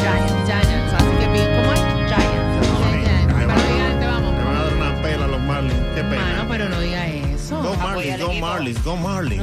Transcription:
0.00 0.59 G2 medium
0.00 1.00 D#3 soft
0.00 1.00 G3 medium
0.00 1.01 A#3 medium
0.00 0.95 D#4 soft
0.00 1.00 D#4 medium
0.00 0.95 G4 soft
0.00 1.01 G4 medium
0.00 0.30 A#4 medium
0.00 0.69 A#4 medium
0.28 0.65 C5 medium
0.28 closed hi-hat soft
0.63 0.96 G1 medium
0.63 0.99 C#5 medium
0.63 kick medium
0.63 closed hi-hat medium
0.98 1.76 G#1 medium
0.98 2.13 G#2 medium
0.98 1.82 G#3 medium
0.98 2.14 G#3 soft
0.98 1.07 C4 soft
0.98 2.14 C#4 soft
0.98 1.83 D#4 medium
0.98 2.14 D#4 soft
0.98 1.83 G#4 medium
0.98 2.57 G#4 medium
0.98 kick medium
0.98 closed hi-hat medium
1.03 1.86 C#4 medium
1.03 2.59 D#5 medium
1.37 closed hi-hat soft
1.76 2.14 A#1 medium
1.76 closed hi-hat medium
2.16 3.02 G#1 medium
2.16 3.52 G#2 medium
2.16 3.14 G#3 medium
2.16 2.76 G#3 soft
2.16 3.14 C4 medium
2.16 2.76 C4 soft
2.16 3.15 D#4 medium
2.16 2.77 D#4 soft
2.16 3.15 G#4 medium
2.16 snare soft
2.62 snare medium
2.83 mid tom medium
3.06 3.52 C2 medium
3.06 floor tom medium
3.30 floor tom medium
3.51 6.93 C#2 medium
3.51 6.90 G#3 medium
3.51 6.93 C#4 medium
3.55 6.95 C#2 medium
3.55 6.94 F3 medium
3.55 6.94 G#3 medium
3.55 6.94 C#4 medium
3.55 6.96 F4 medium
3.55 6.94 G#4 medium
3.55 snare medium
3.62 7.00 G#4 medium

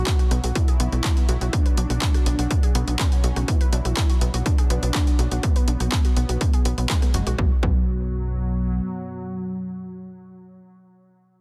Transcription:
0.00 7.37 B2 medium
0.00 7.37 F#3 medium
0.00 0.46 F#4 loud
0.07 0.14 D4 medium
0.07 kick loud
0.07 clap loud
0.07 closed hi-hat medium
0.19 0.29 F#4 medium
0.19 closed hi-hat soft
0.31 0.40 B1 loud
0.31 0.41 B3 medium
0.31 cross-stick medium
0.31 closed hi-hat medium
0.44 0.52 B1 medium
0.44 0.53 F#4 medium
0.44 closed hi-hat soft
0.55 0.62 D4 medium
0.55 1.55 E4 loud
0.55 kick loud
0.55 closed hi-hat medium
0.68 0.78 G#4 medium
0.68 closed hi-hat soft
0.80 0.89 B1 medium
0.80 0.90 B3 loud
0.80 closed hi-hat loud
0.92 1.01 B1 medium
0.92 0.99 B3 medium
0.92 cross-stick soft
0.92 closed hi-hat soft
1.04 1.11 D4 medium
1.04 kick loud
1.04 clap loud
1.04 closed hi-hat medium
1.17 1.23 B3 medium
1.17 closed hi-hat soft
1.29 1.38 B1 loud
1.29 1.33 F#4 medium
1.29 closed hi-hat loud
1.41 1.50 B1 medium
1.41 1.51 F#4 medium
1.41 closed hi-hat soft
1.53 1.60 B3 medium
1.53 2.90 D4 loud
1.53 kick loud
1.53 cross-stick medium
1.53 closed hi-hat medium
1.66 1.75 B4 medium
1.66 closed hi-hat soft
1.77 1.86 B1 medium
1.77 1.82 D4 medium
1.77 closed hi-hat loud
1.90 1.98 B1 medium
1.90 1.96 F#4 medium
1.90 closed hi-hat soft
2.02 2.09 D4 medium
2.02 kick loud
2.02 clap loud
2.02 closed hi-hat medium
2.14 2.24 F#4 medium
2.14 cross-stick medium
2.14 closed hi-hat soft
2.26 2.35 B1 loud
2.26 2.36 B3 medium
2.26 closed hi-hat medium
2.39 2.47 B1 medium
2.39 2.48 F#4 medium
2.39 closed hi-hat soft
2.51 2.57 D4 medium
2.51 kick loud
2.51 closed hi-hat medium
2.63 2.73 G#4 medium
2.63 closed hi-hat soft
2.75 2.84 B1 loud
2.75 2.85 B3 loud
2.75 cross-stick medium
2.75 closed hi-hat loud
2.88 2.96 B1 medium
2.88 2.94 B3 medium
2.88 closed hi-hat soft
2.99 3.50 C#4 medium
2.99 3.06 D4 medium
2.99 kick loud
2.99 clap loud
2.99 closed hi-hat medium
3.12 3.18 B3 medium
3.12 closed hi-hat soft
3.24 3.33 B1 loud
3.24 3.28 F#4 medium
3.24 closed hi-hat medium
3.36 3.45 B1 medium
3.36 3.46 F#4 medium
3.36 cross-stick medium
3.36 closed hi-hat soft
3.48 3.55 B3 medium
3.48 4.36 E4 loud
3.48 kick loud
3.48 closed hi-hat medium
3.61 3.70 B4 medium
3.61 closed hi-hat soft
3.73 3.81 B1 loud
3.73 3.77 D4 medium
3.73 closed hi-hat loud
3.85 3.94 B1 medium
3.85 3.92 F#4 medium
3.85 closed hi-hat soft
3.97 4.04 D4 medium
3.97 kick loud
3.97 cross-stick medium
3.97 clap loud
3.97 closed hi-hat medium
4.10 4.19 F#4 medium
4.10 closed hi-hat soft
4.21 4.30 B1 loud
4.21 4.32 B3 medium
4.21 closed hi-hat medium
4.34 4.42 B1 medium
4.34 4.44 F#4 medium
4.34 closed hi-hat soft
4.46 5.45 D4 loud
4.46 4.53 D4 medium
4.46 kick loud
4.46 closed hi-hat medium
4.58 4.68 G#4 medium
4.58 cross-stick medium
4.58 closed hi-hat soft
4.70 4.79 B1 loud
4.70 4.80 B3 loud
4.70 closed hi-hat loud
4.83 4.91 B1 medium
4.83 4.89 B3 medium
4.83 closed hi-hat soft
4.95 5.01 D4 medium
4.95 kick loud
4.95 clap loud
4.95 closed hi-hat medium
5.07 5.14 B3 medium
5.07 closed hi-hat soft
5.19 5.28 B1 medium
5.19 5.23 F#4 medium
5.19 cross-stick medium
5.19 closed hi-hat medium
5.31 5.40 B1 medium
5.31 5.41 F#4 medium
5.31 closed hi-hat soft
5.43 6.80 B3 loud
5.43 5.50 B3 medium
5.43 kick loud
5.43 closed hi-hat medium
5.56 5.66 B4 medium
5.56 closed hi-hat soft
5.68 5.77 B1 medium
5.68 5.72 D4 medium
5.68 closed hi-hat loud
5.80 5.89 B1 medium
5.80 5.87 F#4 medium
5.80 cross-stick medium
5.80 closed hi-hat soft
5.92 5.99 D4 medium
5.92 kick loud
5.92 clap loud
5.92 closed hi-hat medium
6.05 6.14 F#4 medium
6.05 closed hi-hat soft
6.16 6.25 B1 medium
6.16 6.27 B3 medium
6.16 closed hi-hat medium
6.29 6.37 B1 medium
6.29 6.39 F#4 medium
6.29 closed hi-hat soft
6.41 6.48 D4 medium
6.41 kick loud
6.41 cross-stick medium
6.41 closed hi-hat medium
6.53 6.63 G#4 medium
6.53 closed hi-hat soft
6.65 6.74 B1 medium
6.65 6.76 B3 loud
6.65 closed hi-hat loud
6.78 6.86 B1 medium
6.78 6.84 B3 medium
6.78 closed hi-hat soft
6.90 7.35 G#3 medium
6.90 6.97 D4 medium
6.90 kick loud
6.90 clap loud
6.90 closed hi-hat medium
7.02 7.09 B3 medium
7.02 cross-stick medium
7.02 closed hi-hat medium
7.14 7.23 F#1 loud
7.14 7.18 F#4 medium
7.14 closed hi-hat medium
7.27 7.35 B1 medium
7.27 7.36 F#4 medium
7.27 closed hi-hat soft
7.38 7.52 B1 loud
7.38 10.35 B2 medium
7.38 10.35 F#3 medium
7.38 7.52 F#3 loud
7.38 7.52 B3 loud
7.38 kick loud
7.63 8.81 B1 medium
7.63 10.59 F#3 loud
7.63 7.77 B3 medium
7.63 kick loud

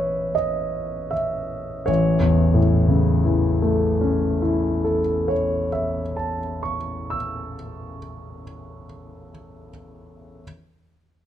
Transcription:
0.00 1.84 E3 soft
0.00 1.84 B3 soft
0.00 1.84 C#4 soft
0.00 1.84 G#4 soft
0.00 1.90 B4 medium
0.00 0.35 C#5 medium
0.00 1.11 E5 medium
0.35 1.12 D#5 soft
1.11 2.56 E5 soft
1.86 5.01 A1 soft
1.86 4.99 C#5 soft
2.19 5.33 E2 soft
2.54 5.67 A2 soft
2.88 6.01 C#3 soft
3.25 6.38 E3 soft
3.62 6.76 A3 soft
4.01 7.14 C#4 soft
4.42 7.55 E4 soft
4.84 7.98 A4 soft
5.28 8.41 C#5 soft
5.72 8.86 E5 soft
6.16 9.30 A5 soft
6.63 9.70 C#6 soft
7.10 9.70 E6 soft

